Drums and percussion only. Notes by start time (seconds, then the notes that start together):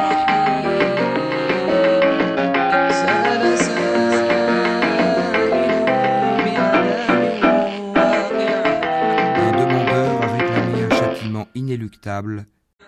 0.10 high bongo, high conga, high timbale, short guiro
0.28 high bongo, high conga, high timbale, short guiro, claves
0.45 high bongo, high conga, high timbale, long guiro
0.63 high bongo, high conga
0.79 high bongo, low bongo, high conga, high timbale, short guiro, claves
0.97 high conga, high timbale, short guiro
1.15 high bongo, high conga, long guiro
1.32 high bongo, high conga, high timbale
1.50 high bongo, high conga, high timbale, short guiro, claves
1.68 high bongo, high conga, short guiro
1.84 high bongo, high conga, high timbale, long guiro
2.02 high bongo, high conga, high timbale, claves
2.20 high bongo, low bongo, high conga, high timbale, short guiro
2.37 high conga, short guiro
2.55 high bongo, high timbale, long guiro, claves
2.73 high bongo, high conga
2.90 high bongo, high conga, high timbale, short guiro
3.07 high bongo, high conga, high timbale, short guiro, claves
3.25 high bongo, high conga, high timbale, long guiro
3.43 high bongo, high conga
3.60 high bongo, low bongo, high conga, high timbale, low timbale, short guiro, claves
3.77 high conga, high timbale, short guiro
3.95 high bongo, high conga, long guiro
4.12 high bongo, high conga, high timbale
4.30 high bongo, high conga, high timbale, short guiro, claves
4.47 high bongo, high conga, short guiro
4.65 high bongo, high conga, high timbale, long guiro
4.82 high bongo, high conga, high timbale, claves
4.99 high bongo, low bongo, high conga, high timbale, low timbale, short guiro
5.17 high conga, short guiro
5.34 high bongo, high conga, high timbale, long guiro, claves
5.52 high bongo, high conga
5.69 high bongo, high conga, high timbale, short guiro
5.87 high bongo, high conga, high timbale, short guiro, claves
6.04 high bongo, high conga, high timbale, long guiro
6.21 high bongo, high conga
6.39 high bongo, low bongo, high conga, high timbale, short guiro, claves
6.56 high conga, high timbale, short guiro
6.74 low bongo, high conga, high timbale, long guiro, claves
7.08 low bongo, high conga, high timbale, claves
7.43 low bongo, high conga, high timbale, claves
7.96 low bongo, high conga, high timbale, long guiro, claves
8.13 high bongo, high conga, high timbale, long guiro, claves
8.30 high bongo, high conga
8.48 high bongo, high conga, high timbale, short guiro
8.65 high bongo, high conga, high timbale, short guiro, claves
8.83 high bongo, high conga, high timbale, long guiro
9.01 high bongo, high conga
9.17 high bongo, low bongo, high conga, high timbale, short guiro, claves
9.35 high conga, high timbale, short guiro
9.52 high bongo, high conga, long guiro
9.70 high bongo, high conga, high timbale
9.87 high bongo, high conga, high timbale, short guiro, claves
10.04 high bongo, high conga, short guiro
10.21 high bongo, high conga, high timbale, long guiro
10.39 high bongo, high conga, high timbale, claves
10.56 high bongo, low bongo, high conga, high timbale, low timbale, short guiro
10.74 high conga, short guiro
10.91 low bongo, low conga, low timbale, long guiro, claves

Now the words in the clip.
الرحيم سأل سائل بعذاب واقع Un demandeur a réclamé un châtiment inéluctable